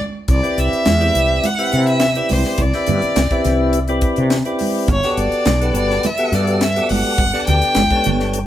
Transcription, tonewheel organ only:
0.43 C4 E4 G4 B4 D5
1.00 C4 E4 G4 B4 D5
1.58 C4 E4 G4 B4 E5
2.16 C4 E4 G4 B4 D5
2.74 C4 E4 G4 B4 E5
3.31 C4 E4 G4 B4 E5
3.89 C4 E4 G4 B4 D5
4.45 C4 E4 G4 B4 D5
5.04 B3 F#4 G4 A4 D5
5.61 B3 F#4 G4 A4 B4
6.18 B3 F#4 G4 A4 E5
6.76 B3 F#4 G4 A4 D5
7.33 B3 D4 G4 A4 D5
7.91 B3 D4 G4 A4 C#5

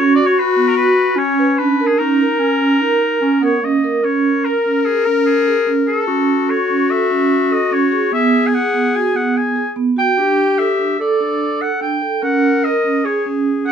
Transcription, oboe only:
Already playing: C#5
0.15 D5
0.26 C#5
0.38 B4
0.68 A#4
0.77 B4
1.18 C#5
1.58 B4
1.87 G#4
1.98 A#4
3.44 C#5
3.65 D#5
4.05 C#5
4.45 A#4
4.85 G#4
5.05 A#4
5.26 G#4
5.87 A4
6.50 C#5
6.90 E5
7.52 D#5
7.73 C#5
8.14 E5
8.47 G#5
8.54 F#5
8.96 G#5
9.16 F#5
9.37 G#5
9.98 G5
10.58 E5
11.01 D5
11.61 F#5
11.82 G5
12.23 F#5
12.64 D#5
13.06 C#5
13.67 F#5

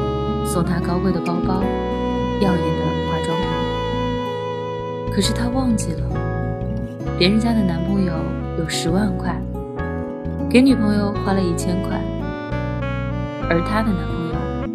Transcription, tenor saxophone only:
Already playing: G#4
0.64 F4
0.69 F#4
1.16 G#4
1.62 B4
7.06 B3
7.51 E4
7.95 C#4
8.41 B3
11.15 F#4
11.60 E4
11.91 E4
12.21 D4
12.52 D4
12.82 C#4
13.11 D4
13.42 C4
13.87 A#3
14.32 B3
14.62 C#4

